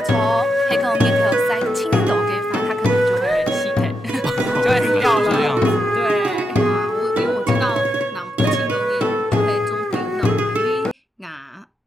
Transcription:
Already playing: F#4 A4 B4
0.00 D#5
0.09 C#5, frame drum
0.71 frame drum
0.95 D#5
1.00 C#5, frame drum
1.32 B4
1.61 frame drum
1.66 A4
1.93 G#4, frame drum
2.00 F#4
2.07 G#4
2.54 A4, frame drum
2.84 B4, frame drum
3.17 D#5
3.46 C#5, frame drum
3.77 frame drum
4.09 B4
4.18 C#5
4.24 B4
4.38 B4, frame drum
4.46 B4
4.55 B4
4.62 B4
4.68 B4, frame drum
4.78 B4
4.84 B4
4.94 B4
5.00 B4
5.05 G#4 B4
5.17 B4
5.31 A4, frame drum
5.36 A4
5.57 F#4
5.62 G#4, frame drum
6.10 G#4
6.25 F#4
6.33 E4
6.38 F#4
6.56 G#4, frame drum
6.89 A4
7.16 B4, frame drum
7.47 C#5, frame drum
7.55 C#5
7.62 C#5
7.69 C#5
7.76 C#5
7.85 C#5
7.94 C#5
8.01 C#5
8.38 C#5, frame drum
8.44 C#5 D#5
8.53 C#5
8.70 B4
9.01 A4, frame drum
9.32 G#4, frame drum
9.83 G#4
9.91 F#4, frame drum
10.23 G#4, frame drum
10.29 A4
10.38 G#4
10.55 A4
10.85 B4, frame drum

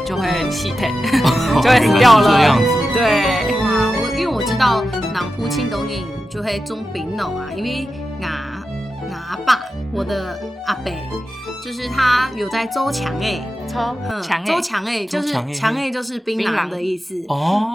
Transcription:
0.06 G1
0.15 G3 G4 G5 G6
0.23 G1 E3 E4 E5 E6
0.41 G1 D3 D4 D5 D6
0.59 G1
0.69 C3 C4 C5 C6
0.76 G1 B2 B3 B4 B5
0.94 G1
1.03 C3 C4 C5 C6
1.12 B1 B2 B3 B4 B5
1.30 B1 E3 E4 E5 E6
1.47 B1 D3 D4 D5 D6
1.65 B1
1.74 C3 C4 C5 C6
1.82 B1 G3 G4 G5 G6
2.01 B1 F#3 F#4 F#5 F#6
2.18 G1 G3 G4 G5 G6
2.37 G1
2.45 A3 A4 A5 A6
2.54 G1 B3 B4 B5 B6
2.72 G1
2.80 C#4 C#5 C#6 C#7
2.89 G1 B3 B4 B5 B6
3.06 G1 D4 D5 D6 D7
3.24 A1 C#4 C#5 C#6 C#7
3.42 A1 B3 B4 B5 B6
3.59 A1 A3 A4 A5 A6
3.77 A1
3.94 A1 C#4 C#5 C#6 C#7
4.13 A1
4.30 B1
4.38 B3 B4 B5 B6
4.47 B1 A3 A4 A5 A6
4.65 B1 G3 G4 G5 G6
4.83 B1
4.92 F#3 F#4 F#5 F#6
5.01 G1 E3 E4 E5 E6
5.20 G1 D3 D4 D5 D6
5.38 A1 D3 D4 D5 D6
5.56 A1
5.75 A1 C#3 C#4 C#5 C#6
5.95 A1
6.14 A1
6.32 A1
6.51 D2 D4 D5
6.79 G2 G4 G5
6.87 F#1 F#2 F#4 F#5
6.96 G2 G4 G5
7.05 A1 A2 A4 A5
7.23 F#1 F#2 F#4 F#5
7.50 E2 E4 E5
7.59 D2 D4 D5
7.85 C#2 C#4 C#5
7.94 D2 D4 D5
8.66 C#2 E5
8.93 A5
9.00 E3 E4 A4 F#5
9.10 G5
9.18 A5
9.36 E3 E4 A4 F#5
9.63 E5
9.71 D2 D5
9.98 C#5
10.06 A3 F#4 A4 D5
10.41 A3 F#4 A4
10.59 F#5
10.77 C2 C3 G5
10.94 A5
11.11 A3 E4 A4 C6
11.29 D6
11.46 A3 E4 A4 E6
11.64 D6
11.81 C2 C3 C6
12.17 A3 D4 F#4 A4
12.34 B5
12.52 A3 D4 F#4 A4 A5
12.69 F#5
12.86 B1 B2 G3 D4 G4 B4 G5
13.14 F#5
13.21 C2 C3 A3 C4 G4 A4
13.40 E5
13.58 D2 D3 A3 C4 F#4 A4 D5
13.77 E4
13.88 F#5
13.96 G1 G2 G3 B3 D4 B4 F#5

